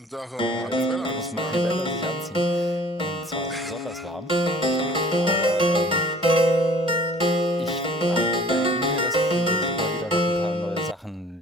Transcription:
0.39 A#2
0.72 C3
1.05 C#3
1.38 D#3
1.53 F3
1.70 F#3
1.86 C#3
2.03 D#3
2.35 F3
3.00 D#3
3.32 C#3
4.30 F3 F4
4.46 D#3
4.62 C3 G4
4.79 C#3
4.95 D#3 G#4
5.12 F3
5.27 G3 A#4
5.44 C5
5.60 F3 C#5
5.75 G#4
5.91 D#3 A#4
6.23 E3 C5
6.30 C#5
6.36 C5
6.88 A#4
7.20 F3 G#4
7.68 C#3
7.84 D#3
8.01 F3
8.16 A#2 A#4
8.33 G#4
8.49 C3 F4
8.65 F#4
8.82 C#3 G#4
8.98 A#4
9.14 D#3 C5
9.31 F3
9.47 F#3 A#4
9.62 C#3
9.78 D#3 G#4
10.11 F3 A4
10.77 D#3

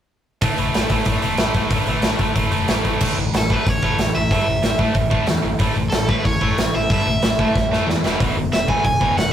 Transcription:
0.41 A1 A2 E3 A3, kick, open hi-hat
0.58 A1 A2 E3 A3, open hi-hat
0.74 A1 A2 E3 A3, snare, open hi-hat
0.89 A1 A2 E3 A3, kick, open hi-hat
1.05 A1 A2 E3 A3, kick, open hi-hat
1.22 E1 A2 E3 A3, open hi-hat
1.38 A1 A2 E3 A3, snare, open hi-hat
1.54 A1 A2 E3 A3, kick, open hi-hat
1.70 A1 A2 E3 A3, kick, open hi-hat
1.87 A1 A2 E3 A3, open hi-hat
2.02 A1 A2 E3 A3, snare, open hi-hat
2.19 A1 A2 E3 A3, kick, open hi-hat
2.36 A1 A2 E3 A3, kick, open hi-hat
2.52 E1 A2 E3 A3, open hi-hat
2.68 A1 A2 E3 A3, snare, open hi-hat
2.85 A1 A2 E3 A3, kick, open hi-hat
3.00 A1 A2 E3 A3, kick, crash
3.17 A1 A2 E3
3.34 A1 A2 E3, snare, open hi-hat
3.38 A4
3.50 A2 E3 A3 B4, kick
3.66 A1 A2 E3 C#5, kick, open hi-hat
3.83 A1 A2 E3 A3, kick
3.98 A1 A2 E3, snare, open hi-hat
4.15 A1 A2 E3 E5
4.31 G2 A2 E3 A3 E5, kick, open hi-hat
4.47 A1 A2 E3
4.63 A1 A2 E3, snare, open hi-hat
4.78 A2 E3 A3, kick
4.94 A1 A2 E3, kick, open hi-hat
5.10 A2 E3 A3, kick
5.26 E2 A2 E3, snare, open hi-hat
5.43 A1 A2 E3
5.59 A1 A2 E3 A3, kick, open hi-hat
5.75 A1 A2 E3
5.90 A1 A2 A4, snare, open hi-hat
5.94 E3
6.08 A2 E3 A3 B4, kick
6.25 A1 A2 E3 C#5, kick, open hi-hat
6.41 A1 A2 E3 A3, kick
6.58 A1 A2 E3, snare, open hi-hat
6.74 A1 A2 E3 E5
6.90 G2 A2 E3 A3 E5, kick, open hi-hat
7.07 A1 A2 E3
7.22 A1 A2 E3, snare, open hi-hat
7.39 A2 E3 A3, kick
7.55 A1 A2 E3, kick, snare
7.72 A2 E3 A3, snare
7.87 E2 A2 E3, snare
8.04 E1 E2 B2 E3, snare
8.20 E1 E2 B2 E3, kick, open hi-hat
8.36 E1 E2 B2
8.53 E1 E2 B2 E5, snare, open hi-hat
8.68 E2 B2 E3 G#5, kick
8.85 E1 E2 B2 G#5, kick, open hi-hat
9.01 E1 E2 B2 E3, kick
9.16 E1 E2 B2 F#5, snare, open hi-hat

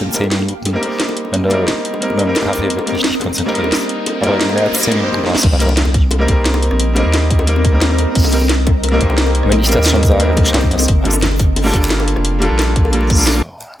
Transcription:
Already playing: C4 A#4 D#5, riser
0.13 G3 A#3 C4 D#4 A#4, closed hi-hat
0.24 high bongo
0.31 snare, closed hi-hat
0.39 high bongo
0.48 closed hi-hat
0.65 closed hi-hat, high bongo
0.73 G3 A#3 C4 D#4 A#4
0.80 G3 A#3 C4, closed hi-hat, high bongo
0.84 D#4 A#4
1.00 snare, closed hi-hat
1.09 high bongo
1.17 closed hi-hat
1.25 high bongo
1.34 closed hi-hat
1.48 G3 A#3 C4, closed hi-hat, high bongo
1.52 D#4 A#4
1.68 snare, closed hi-hat, high bongo
1.85 closed hi-hat
1.94 high bongo
2.00 G3 A#3 C4 D#4 A#4, closed hi-hat
2.10 high bongo
2.19 closed hi-hat
2.26 G3 A#3 C4 D#4 A#4
2.35 snare, closed hi-hat, high bongo
2.42 G3 A#3 C4
2.46 D#4 A#4
2.53 closed hi-hat, high bongo
2.70 closed hi-hat
2.79 high bongo
2.85 G3 A#3 C4 D#4 A#4, closed hi-hat
2.95 cross-stick, high bongo
3.04 snare, closed hi-hat
3.21 closed hi-hat, high bongo
3.38 closed hi-hat, high bongo
3.45 G3 A#3 C4 D#4 A#4, cross-stick
3.52 G3 A#3 C4, closed hi-hat
3.57 D#4 A#4
3.64 high bongo
3.72 snare, closed hi-hat
3.81 high bongo
3.89 closed hi-hat
4.06 closed hi-hat, high bongo, noise sweep
4.21 G3 A#3 C4, closed hi-hat, high bongo
4.25 D#4 A#4
4.32 cross-stick
4.41 snare, closed hi-hat
4.49 high bongo
4.58 closed hi-hat
4.66 high bongo
4.73 G3 A#3 C4 D#4 A#4, closed hi-hat
4.83 cross-stick
4.92 closed hi-hat, high bongo
4.97 G3 A#3 C4
5.02 D#4 C5
5.26 snare
5.35 snare
5.43 C2 C4 A#4 D#5, kick, closed hi-hat, crash, high bongo
5.58 G3 A#3 C4 D#4 A#4, closed hi-hat
5.69 high bongo
5.77 snare, closed hi-hat
5.85 high bongo
5.94 kick, cross-stick, closed hi-hat
6.11 closed hi-hat, high bongo
6.18 G3 A#3 C4 D#4 A#4
6.25 C2 G3 A#3 C4, kick, closed hi-hat, high bongo
6.30 D#4 A#4
6.46 snare, closed hi-hat
6.54 cross-stick, high bongo
6.63 closed hi-hat
6.71 A#1, cross-stick, high bongo
6.80 closed hi-hat
6.93 G3 A#3 C4, closed hi-hat, high bongo
6.98 D#4 A#4
7.05 D#2
7.13 snare, closed hi-hat, high bongo
7.30 kick, closed hi-hat
7.39 high bongo
7.46 G3 A#3 C4 D#4 A#4, closed hi-hat
7.56 high bongo
7.65 kick, closed hi-hat
7.72 G3 A#3 C4 D#4 A#4
7.81 snare, closed hi-hat, high bongo
7.87 G3 A#3 C4, cross-stick
7.92 D#4 A#4
7.98 closed hi-hat, high bongo
8.15 C2, kick, closed hi-hat
8.24 high bongo
8.31 G3 A#3 C4 D#4 A#4, closed hi-hat
8.41 high bongo
8.49 snare, closed hi-hat
8.67 kick, cross-stick, closed hi-hat, high bongo
8.84 closed hi-hat, high bongo
8.91 G3 A#3 C4 D#4 A#4
8.98 C2 G3 A#3 C4, kick, closed hi-hat
9.02 D#4 A#4
9.10 high bongo
9.18 snare, closed hi-hat
9.26 cross-stick, high bongo
9.35 closed hi-hat
9.43 A#1, cross-stick
9.52 closed hi-hat, high bongo
9.66 G3 A#3 C4, closed hi-hat, high bongo
9.71 D#4 A#4
9.78 D#2
9.86 snare, closed hi-hat
9.96 high bongo
10.03 kick, closed hi-hat
10.12 high bongo
10.18 G3 A#3 C4 D#4 A#4, closed hi-hat
10.37 C2, kick, closed hi-hat, high bongo
10.43 G3 A#3 C4
10.47 D#4 C5
10.54 snare, closed hi-hat, high bongo
10.63 kick, cross-stick
10.71 closed hi-hat
10.79 high bongo
10.88 G1 A#3 F5 A5, kick, closed hi-hat, high bongo
11.04 G3 A#3 D4 F4 A4, closed hi-hat
11.13 high bongo
11.22 snare, closed hi-hat
11.32 high bongo
11.39 kick, cross-stick, closed hi-hat
11.56 closed hi-hat, high bongo
11.63 G3 A#3 D4 F4 A4
11.70 G1 G3 A#3 D4, kick, closed hi-hat, high bongo
11.75 F4 A4
11.90 snare, closed hi-hat
11.99 cross-stick, high bongo
12.08 closed hi-hat
12.16 F1, cross-stick, high bongo
12.25 closed hi-hat
12.39 G3 A#3 D4, closed hi-hat, high bongo
12.43 F4 A4
12.50 A#1
12.59 snare, closed hi-hat, high bongo
12.76 kick, closed hi-hat
12.85 high bongo
12.91 G3 A#3 D4 F4 A4, closed hi-hat
13.01 high bongo
13.10 kick, closed hi-hat
13.17 G3 A#3 D4 F4 A4
13.26 snare, closed hi-hat, high bongo
13.33 G3 A#3 D4, cross-stick
13.37 F4 A4

